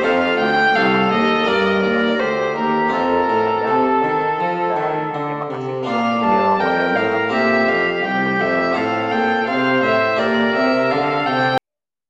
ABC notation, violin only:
X:1
M:4/4
L:1/16
Q:1/4=83
K:Fmix
V:1 name="Violin"
f2 g2 f2 e2 d e d2 c2 B2 | B4 A8 z4 | [K:Gdor] f2 a2 g2 f2 e2 f2 g2 e2 | f2 g2 f2 e2 d2 e2 f2 g2 |]